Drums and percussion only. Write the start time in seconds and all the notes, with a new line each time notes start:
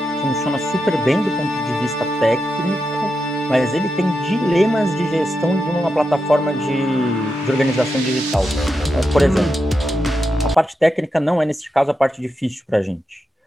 8.33 kick, closed hi-hat, crash, ride
8.42 snare, tambourine
8.51 closed hi-hat, open hi-hat, tambourine
8.68 snare, closed hi-hat, ride
8.85 closed hi-hat, ride, tambourine
9.02 cross-stick, closed hi-hat, ride
9.11 snare, tambourine
9.20 kick, closed hi-hat, ride, tambourine
9.28 cross-stick
9.37 snare, closed hi-hat, ride
9.54 closed hi-hat, ride, tambourine
9.71 kick, closed hi-hat, ride
9.80 snare, tambourine
9.89 snare, closed hi-hat, ride, tambourine
10.06 snare, closed hi-hat, ride
10.23 closed hi-hat, ride, tambourine
10.32 ride
10.40 closed hi-hat, ride
10.49 snare, tambourine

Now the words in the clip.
funciona super bem do ponto de vista técnico, mas ele tem dilemas de gestão de uma plataforma de, de organização digital. Ah, por hum. A parte técnica não é, nesse caso, a parte difícil para a gente.